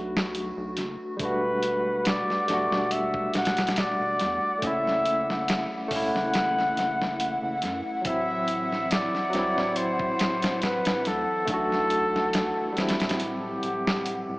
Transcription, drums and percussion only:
0.17 snare
0.35 closed hi-hat
0.77 snare, closed hi-hat
1.19 kick, closed hi-hat
1.63 closed hi-hat
2.05 snare, closed hi-hat
2.30 snare
2.48 snare, closed hi-hat
2.72 snare
2.91 closed hi-hat
3.14 kick
3.34 snare, closed hi-hat
3.45 snare, closed hi-hat
3.57 snare, closed hi-hat
3.67 snare, closed hi-hat
3.76 snare, closed hi-hat
4.19 snare, closed hi-hat
4.62 kick, closed hi-hat
4.87 snare
5.05 closed hi-hat
5.30 snare
5.48 snare, closed hi-hat
5.91 kick, open hi-hat
6.16 snare
6.34 snare, closed hi-hat
6.59 snare
6.77 snare, closed hi-hat
7.02 snare
7.20 closed hi-hat
7.62 snare, closed hi-hat
8.05 kick, closed hi-hat
8.48 closed hi-hat
8.72 snare
8.91 snare, closed hi-hat
9.15 snare
9.33 snare, closed hi-hat
9.58 snare
9.76 closed hi-hat
9.99 kick
10.19 snare, closed hi-hat
10.42 snare, closed hi-hat
10.62 snare, closed hi-hat
10.85 snare, closed hi-hat
11.05 snare, closed hi-hat
11.48 kick, closed hi-hat
11.72 snare
11.90 closed hi-hat
12.16 snare
12.33 snare, closed hi-hat
12.77 snare, closed hi-hat
12.89 snare, closed hi-hat
13.00 snare, closed hi-hat
13.09 snare, closed hi-hat
13.20 closed hi-hat
13.63 closed hi-hat
13.87 snare
14.06 closed hi-hat

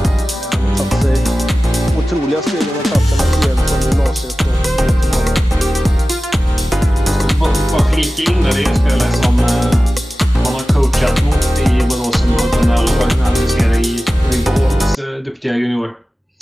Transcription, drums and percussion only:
0.05 kick, closed hi-hat, tambourine, shaker
0.18 closed hi-hat, tambourine, shaker
0.29 open hi-hat, tambourine, shaker
0.42 closed hi-hat, tambourine, shaker
0.53 kick, clap, closed hi-hat, shaker
0.77 open hi-hat, tambourine, shaker
0.90 closed hi-hat, tambourine, shaker
1.01 kick, closed hi-hat, tambourine, shaker
1.14 open hi-hat, tambourine, shaker
1.25 open hi-hat, tambourine, shaker
1.40 closed hi-hat, tambourine, shaker
1.49 kick, clap, closed hi-hat, shaker
1.64 closed hi-hat, tambourine, shaker
1.74 open hi-hat, tambourine, shaker
1.88 kick, closed hi-hat, tambourine, shaker
2.47 snare
2.61 snare
2.85 snare
2.95 kick, closed hi-hat, crash, tambourine, shaker
3.09 closed hi-hat, tambourine, shaker
3.19 open hi-hat, tambourine, shaker
3.33 cross-stick, closed hi-hat, tambourine, shaker
3.43 kick, clap, closed hi-hat, tambourine, shaker
3.57 closed hi-hat, tambourine, shaker
3.68 open hi-hat, tambourine, shaker
3.81 closed hi-hat, tambourine, shaker
3.92 kick, closed hi-hat, tambourine, shaker
4.06 cross-stick, closed hi-hat, tambourine, shaker
4.16 open hi-hat, tambourine, shaker
4.30 closed hi-hat, tambourine, shaker
4.40 kick, clap, closed hi-hat, tambourine, shaker
4.54 tambourine
4.64 cross-stick, open hi-hat, tambourine, shaker
4.78 closed hi-hat, tambourine, shaker
4.88 kick, closed hi-hat, tambourine, shaker
5.02 open hi-hat, tambourine, shaker
5.13 open hi-hat, tambourine, shaker
5.26 cross-stick, closed hi-hat, tambourine, shaker
5.37 kick, clap, closed hi-hat, tambourine, shaker
5.51 closed hi-hat, tambourine, shaker
5.61 open hi-hat, tambourine, shaker
5.75 closed hi-hat, tambourine, shaker
5.85 kick, closed hi-hat, tambourine, shaker
5.99 closed hi-hat, tambourine, shaker
6.09 open hi-hat, tambourine, shaker
6.23 closed hi-hat, tambourine, shaker
6.33 kick, clap, closed hi-hat, shaker
6.47 tambourine
6.58 open hi-hat, tambourine, shaker
6.72 closed hi-hat, tambourine, shaker
6.82 kick, closed hi-hat, tambourine, shaker
6.96 closed hi-hat, tambourine, shaker
7.06 open hi-hat, tambourine, shaker
7.20 cross-stick, closed hi-hat, tambourine, shaker
7.30 kick, clap, closed hi-hat, tambourine, shaker
7.44 closed hi-hat, tambourine, shaker
7.55 open hi-hat, tambourine, shaker
7.69 closed hi-hat, tambourine, shaker
7.78 kick, closed hi-hat, tambourine, shaker
7.93 cross-stick, closed hi-hat, tambourine, shaker
8.03 open hi-hat, tambourine, shaker
8.17 closed hi-hat, tambourine, shaker
8.27 kick, clap, closed hi-hat, shaker
8.41 tambourine
8.51 cross-stick, open hi-hat, tambourine, shaker
8.65 closed hi-hat, tambourine, shaker
8.75 kick, closed hi-hat, tambourine, shaker
8.89 open hi-hat, tambourine, shaker
9.00 open hi-hat, tambourine, shaker
9.14 cross-stick, closed hi-hat, tambourine, shaker
9.24 kick, clap, closed hi-hat, shaker
9.38 closed hi-hat, tambourine, shaker
9.48 open hi-hat, tambourine, shaker
9.62 closed hi-hat, tambourine, shaker
9.72 kick, closed hi-hat, tambourine, shaker
9.86 closed hi-hat, tambourine, shaker
9.97 cross-stick, open hi-hat, tambourine, shaker
10.11 closed hi-hat, tambourine, shaker
10.20 kick, clap, closed hi-hat, tambourine, shaker
10.35 tambourine
10.45 open hi-hat, tambourine, shaker
10.59 closed hi-hat, tambourine, shaker
10.69 kick, closed hi-hat, tambourine, shaker
10.83 closed hi-hat, tambourine, shaker
10.93 open hi-hat, tambourine, shaker
11.07 cross-stick, closed hi-hat, tambourine, shaker
11.17 kick, clap, closed hi-hat, tambourine, shaker
11.32 closed hi-hat, tambourine, shaker
11.41 open hi-hat, tambourine, shaker
11.56 closed hi-hat, tambourine, shaker
11.66 kick, closed hi-hat, tambourine, shaker
11.80 cross-stick, closed hi-hat, tambourine, shaker
11.90 open hi-hat, tambourine, shaker
12.04 closed hi-hat, tambourine, shaker
12.14 kick, clap, closed hi-hat, tambourine, shaker
12.28 tambourine
12.38 cross-stick, open hi-hat, tambourine, shaker
12.53 closed hi-hat, tambourine, shaker
12.62 kick, closed hi-hat, tambourine, shaker
12.77 open hi-hat, tambourine, shaker
12.87 open hi-hat, tambourine, shaker
13.01 cross-stick, closed hi-hat, tambourine, shaker
13.11 kick, clap, closed hi-hat, tambourine, shaker
13.25 closed hi-hat, tambourine, shaker
13.35 open hi-hat, tambourine, shaker
13.49 closed hi-hat, tambourine, shaker
13.60 kick, closed hi-hat, tambourine, shaker
13.73 closed hi-hat, tambourine, shaker
13.84 open hi-hat, tambourine, shaker
13.98 closed hi-hat, tambourine, shaker
14.07 kick, clap, closed hi-hat, shaker
14.23 tambourine
14.32 open hi-hat, tambourine, shaker
14.46 closed hi-hat, tambourine, shaker
14.56 kick, closed hi-hat, tambourine, shaker
14.70 closed hi-hat, tambourine, shaker
14.80 open hi-hat, tambourine, shaker

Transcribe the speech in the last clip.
Eh, han har tagit sig otroliga steg han har tagit sedan han klev från gymnasiet och ner till Varberg. Måste bara flika in där, det är en spelare som eh, man har coachat mot i Boråsområdet under alla år. När han ser det i Rydboholms eh, duktiga junior